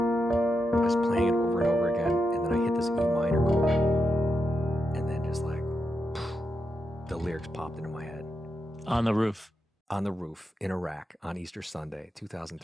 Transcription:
Already playing: A#3 F4 D5
0.30 D5
0.73 A#3
1.16 F4
1.61 D5
2.05 F4
2.51 A#3
2.98 D5
3.31 D#2
3.37 A#2
3.44 G3
3.51 D#4
3.57 A#4
3.63 D#5

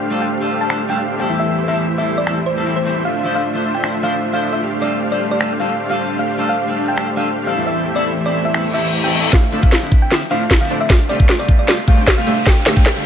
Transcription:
Already playing: A3 D4 G4 C5 F5
0.10 G3 D4 F4 A4
0.22 G5
0.40 G3 D4 F4 A4
0.61 A5
0.69 G3 D4 F4 A4, finger snap
0.89 G3 D4 F4 A4 G5
1.18 E2 G3 C4 E4 G5
1.22 A4
1.29 E3 A3 E4 G4 C5 E5
1.40 E5
1.67 E2 G3 C4 E4 A4 E5
1.97 E2 G3 C4 E4 A4 E5
2.18 D5
2.26 E2 G3 C4 E4 A4, finger snap
2.46 C5
2.56 E2 G3 C4 E4 A4
2.65 E2 G3 C4 E4 A4
2.76 C5
2.85 E2 G3 C4 E4 C5
3.05 A3 D4 F4 C5 E5 F5
3.24 F3 D4 E4 C5
3.35 F5
3.54 F3 D4 E4 C5
3.75 G5
3.83 F3 D4 E4 C5, finger snap
4.02 F3 D4 E4 C5 F5
4.32 F3 D4 E4 C5 F5
4.53 E5
4.62 A3 D4 G4 C5 F5
4.81 G3 C4 F4 A4 D5
5.11 G3 C4 F4 A4 D5
5.31 D5
5.40 G3 C4 F4 A4, finger snap
5.59 G3 C4 F4 A4 F5
5.89 G3 C4 F4 A4 F5
6.19 A3 D4 G4 C5 F5
6.38 G3 D4 F4 A4
6.49 F5
6.68 G3 D4 F4 A4
6.88 G5
6.96 G3 D4 F4 A4, finger snap
7.16 G3 D4 F4 A4 F5
7.45 E2 G3 C4 E4 A4 F5
7.56 E3 A3 E4 G4 C5 E5
7.67 E5
7.95 E2 G3 C4 E4 A4 D5
8.25 E2 G3 C4 E4 A4 D5
8.45 E5
8.53 E2 G3 C4 E4 A4, finger snap, reverse cymbal
8.73 E2 G3 C4 E4 A4 E5
9.03 E2 G3 C4 E4 A4 G5
9.33 A3 D4 F4 C5 E5 F5, kick, snare, closed hi-hat, riser
9.51 D3 F3 A3 C4 D4 E4 F4 C5 E5, closed hi-hat
9.63 D4 F4 C5 F5, kick
9.72 snare, closed hi-hat
9.82 D3 F3 C4 E4
9.92 kick, closed hi-hat
10.02 G5
10.10 D3 F3 C4 E4, snare, closed hi-hat
10.30 D3 F3 A3 C4 D4 E4 F4 C5 F5, closed hi-hat
10.51 kick, snare, closed hi-hat
10.60 D3 F3 C4 E4 F5
10.70 A3 D4 F4 C5 D5, closed hi-hat
10.81 E5
10.90 A3 D4 G4 C5 F5, kick, snare, closed hi-hat
11.08 C3 G3 A3 D4 F4 G4 C5 D5 F5, closed hi-hat
11.20 A3 F5, kick
11.29 snare, closed hi-hat
11.39 C3 G3 A3 F4 D5
11.48 kick, closed hi-hat
11.59 D5
11.67 C3 G3 A3 F4, snare, closed hi-hat
11.87 C3 G3 A3 D4 F4 G4 C5 F5 G5, kick, closed hi-hat
12.07 kick, snare, closed hi-hat
12.17 C3 G3 A3 F4 F5
12.27 A3 D4 G4 C5 E5, closed hi-hat
12.46 A3 D4 G4 C5 F5 G5, kick, snare, closed hi-hat
12.65 D3 G3 A3 D4 F4 G4 C5 F5, snare, closed hi-hat
12.76 A3 D4 G4 C5 F5 G5, kick
12.86 snare, closed hi-hat
12.95 D3 G3 A3 F4

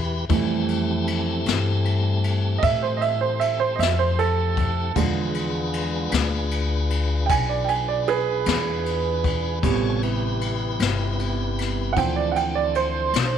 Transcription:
Already playing: E2 E4 G4 B4
0.29 F2 E3 G3 A3 C4 E4 G4 A4, kick, ride
0.69 ride
1.07 ride
1.46 G2, snare, ride
1.85 ride
2.24 ride
2.58 D#5
2.63 A2 E5, kick, ride
2.83 C5
2.97 D#5
3.01 E5, ride
3.21 C5
3.40 E5, ride
3.60 C5
3.76 F2 D#5
3.80 E5, snare, ride
3.99 C5
4.19 A4, ride
4.57 kick, ride
4.96 E2 D3 F3 G#3 D4 F4 G#4 B4, kick, ride
5.34 ride
5.73 ride
6.12 D2, snare, ride
6.51 ride
6.90 ride
7.26 B1 G5, kick, ride
7.30 G#5
7.49 D5
7.64 G5
7.69 G#5, ride
7.88 D5
8.07 G#4 B4, ride
8.46 E2, snare, ride
8.86 ride
9.24 kick, ride
9.63 A1 C3 G3 B3 F4 A4 C#5 G#5, kick, ride
10.02 E4 G4 B4, ride
10.41 ride
10.80 G1, snare, ride
11.19 ride
11.58 snare, ride
11.93 E3 F#5, kick
11.97 D2 F3 C4 D4 E4 A4 G5, ride
12.16 D5
12.32 F#5
12.36 G5, ride
12.55 D5
12.75 C5, ride
13.13 B1, snare, ride

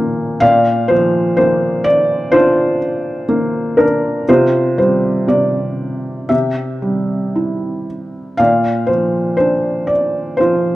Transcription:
Already playing: A#2 F3 A#3 F4 D5
0.40 A#2 D5 F5
0.88 F3 C5
1.37 A#3 C5
1.84 D5
2.32 D4 F4 C5
3.29 A#3
3.77 D4 A#4
4.29 C3 F4 C5
4.78 G3 C5
5.28 C3 D5
6.29 C3 G4 E5
6.82 G3
7.36 E4
8.37 A#2 D5 F5
8.87 F3 C5
9.37 D4 C5
9.87 D5
10.37 F3 F4 C5

